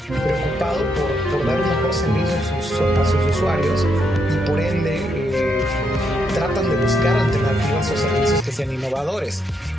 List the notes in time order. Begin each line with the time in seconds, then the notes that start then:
0.10 C2 C3 D#3 C5 G5
0.43 G3 G4 D#5
0.61 G#4
0.75 C2 C3 D#3 G4 C5 G5
1.08 G3 G4 D#5
1.25 F4
1.40 A#1 A#2 E3 G4 C5 G5
1.71 G3 A#4 E5
2.05 G#1 G#2 F3 C5 G#5
2.36 G#3 G#4 F5
2.69 F1 F2 G#3 G#4 C5 F5
3.03 D#5
3.34 F#1 F#2 A3 F#4 C5 D5
3.84 E4
4.00 G1 G2 G3 D4 B4 D5
4.66 G3
5.00 G#3
5.33 C2 C3 G3 C5 D#5
5.49 D#5
5.67 G5
5.82 G#4 C6
5.97 G4 G5
6.14 D#5
6.30 C5
6.47 F4 D#5
6.63 A#1 A#2 G4 C5 E5
6.81 E5
6.97 G5
7.12 A#5
7.28 G#1 G#2 G#3 C5 F5
7.45 F5
7.62 G#5
7.76 C6
7.86 A#4
7.92 F1 F2 G#4 C5
8.11 F5
8.26 G#5